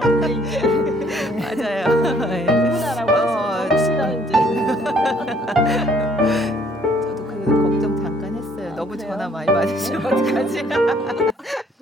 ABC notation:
X:1
M:3/4
L:1/16
Q:1/4=96
K:Gm
V:1 name="Upright piano"
B4 A6 z2 | B4 e4 d4 | e4 a4 g4 | f2 e2 d4 A4 |
A8 z4 | d4 c4 B3 A |]
V:2 name="Upright piano" clef=bass
[D,,A,,]4 G,8 | E,,4 B,,8 | E,,4 G,8 | D,,4 A,,8 |
[D,,G,DG]12 | G,,4 [G,B,D]8 |]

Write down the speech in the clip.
근데 이제 맞아요. 네. 누구나라고 어, 했으니까 혹시나 어. 이제 저도 그 걱정 잠깐 했어요. 아, 너무 그래요? 전화 많이 받으시면 네. 어떡하지?